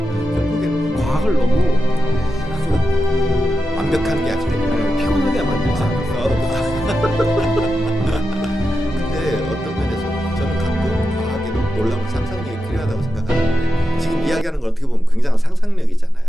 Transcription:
Already playing: double bass section A1, viola section A4 C5, violin section C5, impact
0.05 cello section E3, french horn section D4, violin section D5
0.35 taiko
0.94 double bass section C2, cello section A3, french horn section C4, viola section G4, violin section C5 D#5 G5, taiko
1.24 cello section G3
1.53 cello section F3, taiko
1.83 cello section D#3, french horn section G3, violin section G4
2.12 cello section D3, taiko
2.41 cello section D#3
2.70 double bass section E1, timpani E2, cello section E3, french horn section G4, viola section B4, violin section E5 G5, taiko
3.30 taiko
3.59 cello section G3, french horn section E4, violin section E5
3.88 cello section A3, taiko
4.19 cello section B3
4.47 double bass section G1, cello section B3, french horn section D4, viola section G4, violin section D5 B5, taiko
4.78 cello section A3
5.06 cello section G3, taiko
5.36 cello section D3, french horn section B3, violin section B4
5.65 cello section E3, taiko
5.80 taiko low-mid
5.94 cello section D3, taiko mid
6.09 taiko low
6.24 double bass section A1, cello section C3, french horn section E4, violin section C5 E5 A5, viola section C5, taiko
6.83 french horn section D4, violin section D5, taiko
7.13 cello section E3, french horn section E4, violin section E5
7.43 cello section G3, taiko
7.73 cello section A3
8.00 double bass section C2, cello section G3, french horn section D#4, viola section G4, violin section D#5 G5, taiko
8.59 french horn section D4, violin section D5, taiko
8.89 cello section F3, french horn section C4, violin section C5
9.18 cello section D#3, taiko
9.50 cello section F3
9.77 double bass section E2, cello section G3, french horn section B3, violin section B4 E5, viola section B4, taiko
10.37 taiko
10.66 french horn section A3, violin section A4
10.95 taiko
11.53 double bass section G2, french horn section G3, cello section B3, violin section G4 D5 G5, viola section G4, taiko
12.11 french horn section B3, taiko
12.40 french horn section A3
12.71 taiko
12.86 taiko low-mid
13.00 taiko mid
13.14 taiko low
13.29 double bass section E1, tuba E1, cello section E2, pipe organ B3 G4 B4 E5, french horn section E4, violin section G4 B4 E5, viola section B4, taiko
13.74 taiko
14.19 viola section A4

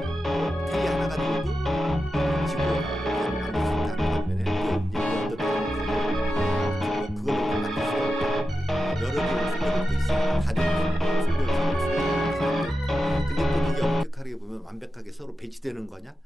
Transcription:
Already playing: horn section C#4 D4 F#4 G#4 C#5
0.02 fingered electric bass E1, tonewheel organ G4
0.07 tonewheel organ G#4
0.25 overdriven electric guitar E3 D4 G#4 C#5
0.47 fingered electric bass E1, horn section C#4 D4 F#4 G#4 C#5, muted overdriven electric guitar stroke
0.73 fingered electric bass B1, overdriven electric guitar E3 D4 G#4 C#5
1.17 overdriven electric guitar E3 D4 G#4 C#5
1.43 fingered electric bass C#2, tonewheel organ F#4
1.66 overdriven electric guitar E3 D4 G#4 C#5
1.70 tonewheel organ E4
1.88 fingered electric bass C#2
1.93 tonewheel organ F#4
2.14 fingered electric bass D2, overdriven electric guitar E3 D4 G#4 C#5, tonewheel organ F#3 D4, horn section C#4 F#4 G#4 C#5
2.58 fingered electric bass D2, overdriven electric guitar E3 D4 G#4 C#5, tonewheel organ A3 D4 G#4 C#5
2.84 fingered electric bass B1
3.06 overdriven electric guitar B2 A3 D#4 G#4
3.28 fingered electric bass B1, muted overdriven electric guitar stroke
3.54 fingered electric bass D#2, overdriven electric guitar B2 A3 D#4 G#4
3.98 fingered electric bass D#2, overdriven electric guitar B2 A3 D#4 G#4
4.26 fingered electric bass F#2
4.46 overdriven electric guitar B2 A3 D#4 G#4
4.71 fingered electric bass F#2
4.95 fingered electric bass A2, overdriven electric guitar B2 A3 D#4 G#4, horn section C#4 D#4 G#4 A4 C#5
5.38 overdriven electric guitar B2 A3 D#4 G#4, tonewheel organ A3 C#4 D#4 G#4, horn section C#4 D#4 G#4 A4 C#5
5.67 fingered electric bass B1
5.88 overdriven electric guitar B2 A3 D#4 G#4
6.10 fingered electric bass B1, horn section C#4 D#4 G#4 A4 C#5, muted overdriven electric guitar stroke
6.36 fingered electric bass F#2, overdriven electric guitar B2 A3 D#4 G#4, tonewheel organ D#5
6.58 tonewheel organ F5
6.63 tonewheel organ F#5
6.81 overdriven electric guitar B2 A3 D#4 G#4
7.09 fingered electric bass G#2
7.29 overdriven electric guitar B2 A3 D#4 G#4
7.51 fingered electric bass G#2, tonewheel organ C#4 D#4 G#4 A4
7.77 fingered electric bass A2, overdriven electric guitar B2 A3 D#4 G#4, horn section C#4 D#4 G#4 C#5
8.21 fingered electric bass A2, overdriven electric guitar B2 A3 D#4 G#4
8.47 fingered electric bass F#1, tonewheel organ F#5
8.69 overdriven electric guitar F#3 E4 A#4 D#5, tonewheel organ D5
8.74 tonewheel organ D#5
8.92 fingered electric bass F#1, muted overdriven electric guitar stroke
8.96 tonewheel organ A#4 F#5
9.16 fingered electric bass A#1, overdriven electric guitar F#3 E4 A#4 D#5, tonewheel organ A#3 D#4 E4 G#4
9.61 fingered electric bass A#1, overdriven electric guitar F#3 E4 A#4 D#5
9.88 fingered electric bass C#2
10.09 overdriven electric guitar F#3 E4 A#4 D#5
10.32 fingered electric bass C#2
10.56 fingered electric bass E2, overdriven electric guitar F#3 E4 A#4 D#5, tonewheel organ A#3 D#4 E4 G#4, horn section D#4 E4 G#4 A#4 D#5
11.00 overdriven electric guitar F#3 E4 A#4 D#5, horn section D#4 E4 G#4 A#4 D#5
11.26 fingered electric bass E1, tonewheel organ G#3 C#4 D4 F#4
11.49 overdriven electric guitar E3 D4 G#4 C#5
11.71 fingered electric bass E1, horn section C#4 F#4 G#4 C#5, muted overdriven electric guitar stroke
11.97 fingered electric bass B1, overdriven electric guitar E3 D4 G#4 C#5, tonewheel organ F#5
12.23 tonewheel organ E5
12.40 overdriven electric guitar E3 D4 G#4 C#5, tonewheel organ G#3 C#4 D4 G#4
12.46 tonewheel organ D5
12.65 fingered electric bass C#2, tonewheel organ A#4
12.69 tonewheel organ B4
12.89 overdriven electric guitar E3 D4 G#4 C#5
13.11 fingered electric bass C#2
13.37 fingered electric bass D2, overdriven electric guitar E3 D4 G#4 C#5, horn section C#4 D4 F#4 G#4 C#5
13.63 tonewheel organ F#4
13.82 fingered electric bass A1, overdriven electric guitar E3 D4 G#4 C#5, tonewheel organ F#4

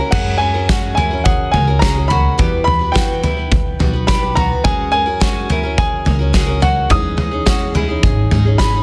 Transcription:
Already playing: string section A#3 F#4, mandolin E4, steel-string acoustic guitar A#4, upright piano A#5
0.00 steel-string acoustic guitar C#4 F#4
0.11 upright bass F#2, steel-string acoustic guitar F#3 G#3 C#4 F#4 A#4, mandolin G#4, upright piano F#5, kick, floor tom, crash
0.38 steel-string acoustic guitar G#3 C#4 F#4, upright piano G#5
0.42 steel-string acoustic guitar A#4
0.54 steel-string acoustic guitar C#4 F#4 A#4
0.69 steel-string acoustic guitar F#3 G#3 C#4 F#4 A#4, mandolin F#4, kick, snare
0.95 steel-string acoustic guitar G#3 C#4 F#4, mandolin E4, upright piano G#5, floor tom
0.99 steel-string acoustic guitar A#4
1.11 steel-string acoustic guitar C#4 F#4 A#4
1.24 upright bass C#2, mandolin G#4, upright piano F#5, kick, floor tom
1.52 upright bass C#2, steel-string acoustic guitar G#3 C#4 F#4 A#4, upright piano G#5, floor tom
1.67 steel-string acoustic guitar C#4 F#4 A#4
1.79 steel-string acoustic guitar F#3 G#3 C#4 F#4 A#4, mandolin G#4, upright piano A#5, kick, snare
1.95 steel-string acoustic guitar C#4 F#4 A#4
2.08 steel-string acoustic guitar G#3 C#4 F#4, mandolin F#4, upright piano B5, floor tom
2.12 steel-string acoustic guitar A#4
2.38 upright bass E2, steel-string acoustic guitar E3 G3 B3 F#4 B4, mandolin G4, kick, floor tom
2.64 steel-string acoustic guitar G3 B3 F#4 B4, upright piano B5, floor tom
2.79 steel-string acoustic guitar B3 F#4 B4
2.92 steel-string acoustic guitar E3 G3 B3 F#4 B4, mandolin F#4, upright piano G5, kick, snare
3.23 steel-string acoustic guitar G3 B3 F#4 B4, mandolin E4, floor tom
3.37 steel-string acoustic guitar B3 B4
3.52 upright bass B1, kick, floor tom
3.79 upright bass B1, steel-string acoustic guitar G3 B3 F#4 B4, floor tom
3.93 steel-string acoustic guitar B3 F#4 B4
4.07 steel-string acoustic guitar E3 G3 B3 F#4 B4, mandolin G4, upright piano B5, kick, snare
4.23 steel-string acoustic guitar B3 F#4 B4
4.35 steel-string acoustic guitar G3 B3 F#4 B4, mandolin F#4, upright piano A#5, floor tom
4.64 upright bass F#2, steel-string acoustic guitar F#3 G#3 C#4 F#4 A#4, mandolin G#4, upright piano G#5, kick, floor tom
4.91 steel-string acoustic guitar G#3 C#4 F#4 A#4, upright piano G#5
5.06 steel-string acoustic guitar C#4 F#4 A#4
5.20 steel-string acoustic guitar F#3 G#3 C#4 F#4 A#4, mandolin F#4, kick, snare
5.49 steel-string acoustic guitar G#3 C#4 F#4 A#4, mandolin E4, floor tom
5.63 steel-string acoustic guitar C#4 F#4 A#4
5.78 upright bass C#2, mandolin G#4, upright piano G#5, kick, floor tom
6.05 upright bass C#2, steel-string acoustic guitar G#3 C#4 F#4 A#4, floor tom
6.19 steel-string acoustic guitar C#4 F#4 A#4
6.33 steel-string acoustic guitar F#3 G#3 C#4 F#4 A#4, mandolin G#4, kick, snare
6.46 steel-string acoustic guitar C#4 F#4 A#4
6.60 steel-string acoustic guitar G#3 C#4 F#4 A#4, mandolin F#4, upright piano F#5, floor tom
6.89 upright bass E2, steel-string acoustic guitar E3 G#3 C#4 D#4 G#4, mandolin G#4, upright piano D#6, kick, floor tom
7.17 steel-string acoustic guitar G#3 C#4 D#4 G#4, floor tom
7.31 steel-string acoustic guitar C#4 D#4 G#4
7.45 steel-string acoustic guitar E3 G#3 C#4 D#4 G#4, mandolin F#4, kick, snare
7.74 steel-string acoustic guitar G#3 C#4 D#4 G#4, mandolin E4, floor tom
7.89 steel-string acoustic guitar C#4 D#4 G#4
8.03 upright bass G#1, mandolin G#4, kick, floor tom
8.31 upright bass G#1, steel-string acoustic guitar G#3 C#4 D#4 G#4, floor tom
8.45 steel-string acoustic guitar C#4 D#4 G#4
8.58 steel-string acoustic guitar E3 G#3 C#4 D#4 G#4, mandolin G#4, upright piano B5, kick, snare
8.74 steel-string acoustic guitar C#4 D#4 G#4

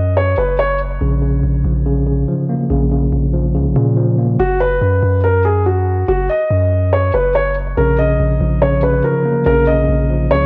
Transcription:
Already playing: 808-style bass F#2, grand piano D#5
0.17 grand piano C#5
0.38 808-style bass F#1, grand piano B4
0.59 grand piano C#5
1.01 808-style bass A#1, tine electric piano C#3
1.22 tine electric piano C#3
1.43 808-style bass A#1
1.65 808-style bass A#1, tine electric piano F3
1.86 tine electric piano C#3
2.07 tine electric piano C#3
2.28 tine electric piano F3
2.49 tine electric piano A#3
2.70 808-style bass A#1, tine electric piano C#3
2.92 tine electric piano C#3
3.12 808-style bass A#1
3.34 tine electric piano F3
3.55 808-style bass C#2, tine electric piano C#3
3.65 808-style bass A#1
3.76 808-style bass A#2, tine electric piano C#3
3.97 tine electric piano F3
4.18 tine electric piano A#3
4.39 808-style bass F#1, grand piano F#4
4.60 grand piano B4
4.82 808-style bass F#2
5.03 808-style bass F#2
5.24 grand piano A#4
5.45 grand piano G#4
5.66 grand piano F#4
6.08 808-style bass F#1, grand piano F#4
6.30 grand piano D#5
6.51 808-style bass F#2
6.93 grand piano C#5
7.14 808-style bass F#1, grand piano B4
7.35 grand piano C#5
7.77 808-style bass A#1, tine electric piano C#3, grand piano A#4
7.98 tine electric piano C#3, grand piano D#5
8.20 808-style bass A#1
8.41 808-style bass A#1, tine electric piano F3
8.62 tine electric piano C#3, grand piano C#5
8.83 tine electric piano C#3, grand piano B4
9.04 tine electric piano F3, grand piano A#4
9.25 tine electric piano A#3
9.46 808-style bass A#1, tine electric piano C#3, grand piano A#4
9.67 tine electric piano C#3, grand piano D#5
9.89 808-style bass A#1
10.10 tine electric piano F3
10.31 808-style bass C#2, tine electric piano C#3, grand piano C#5
10.41 808-style bass A#1

